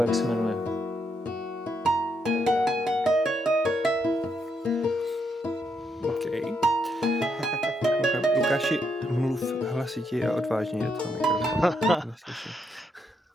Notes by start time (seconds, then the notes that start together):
0.06 F#2 F#3 A#3 E4 F#4
0.66 F#2 E4
1.26 F#2 F#4
1.66 E4
1.85 F#2 A#5
2.25 A#3 G#5
2.46 F#2 A#4 F#5
2.67 G#5
2.87 F#5
3.05 F#2 E4 D#5
3.25 C#5
3.46 D#5
3.65 F#2 A#4 C#5
3.85 E5
4.04 E4
4.24 F#2
4.65 A#3
4.83 F#2 A#4
5.44 F#2 E4
6.03 F#2 A#4
6.43 E4
6.62 F#2 A#5
7.02 A#3 G#5
7.21 C#3 G#4 E5
7.43 G#5
7.63 E5
7.81 C#3 F4 D#5
8.04 C#5
8.24 D#5
8.40 C#3 G#4 C#5
8.63 C#5
8.82 F4
9.02 C#3
9.42 B3
9.61 B2 A4
10.21 B2 D#4
10.80 B2 F#4
10.99 A4
11.20 D#4 B5
11.40 B2
11.44 A5
11.81 A3 B5